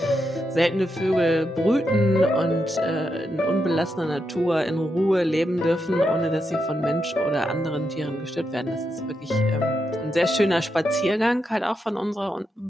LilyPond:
<<
  \new Staff \with { instrumentName = "Harp" } { \time 3/4 \key c \lydian \tempo 4 = 97 c''4. r4. | c''8 e''4 e''4 d''8 | b'4. r4. | b'8 e''4 e''8 e''8 d''8 |
c''4. r4. | c''8 e''4 e''4 d''8 | }
  \new Staff \with { instrumentName = "Nylon-string guitar" } { \time 3/4 \key c \lydian << { r4. g''16 e''16 c''8 b'8 | r2. | r2. | r2. |
r2. | r2. | } \\ { c8 e'8 g'8 e'8 g'8 e'8 | a,8 c'8 a'8 c'8 e'8 c'8 | b,8 b8 fis'8 b8 dis'8 b8 | e8 g'8 e8 g'8 b8 g'8 |
c8 c'8 g'8 c'8 e'8 c'8 | a,8 c'8 a'8 c'8 e'8 c'8 | } >> }
>>